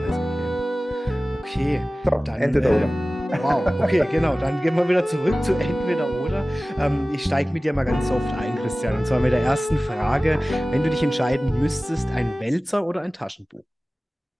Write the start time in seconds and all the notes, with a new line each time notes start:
Already playing: G3 A3 C4 E4 A4
0.06 E2 G3 B3 D4
0.11 B4 F#5
0.59 muted fingered electric bass stroke
0.91 muted fingered electric bass stroke
1.07 C2 A4
1.40 G4, muted fingered electric bass stroke
1.55 B1
2.04 D2
2.54 D2
2.67 E2 F#3 B3 D4
2.72 F#4
3.19 muted fingered electric bass stroke
3.29 C5
3.36 B4
3.51 muted fingered electric bass stroke
3.68 F#2
4.01 G4, muted fingered electric bass stroke
4.18 B1
4.27 F4
4.33 F#4
4.67 F#4
5.00 A4
5.28 G1 A3 B3 D4
5.32 B4 F#5
5.80 muted fingered electric bass stroke
6.12 muted fingered electric bass stroke
6.28 F#1 A4
6.60 G4, muted fingered electric bass stroke
6.77 D2
7.25 F#2
7.75 F#1
7.88 G1 A3 A#3 D4
7.92 B3 F#4
8.40 muted fingered electric bass stroke
8.58 B4
8.72 muted fingered electric bass stroke
8.88 B1 A4
9.20 F#1
9.37 A1
9.70 G1
9.89 F#4
10.02 F#1
10.19 E1 A4
10.34 F#1
10.48 E1 G3 B3 D4
10.52 B4 F#5
11.00 muted fingered electric bass stroke
11.32 muted fingered electric bass stroke
11.48 G1 A4
11.81 G4, muted fingered electric bass stroke
11.97 B1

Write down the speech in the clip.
Also, okay. Okay. So, dann, entweder äh, oder. Wow, okay, genau. Dann gehen wir wieder zurück zu entweder oder. Ähm, ich steige mit dir mal ganz soft ein, Christian. Und zwar mit der ersten Frage. Wenn du dich entscheiden müsstest, ein Wälzer oder ein Taschenbuch?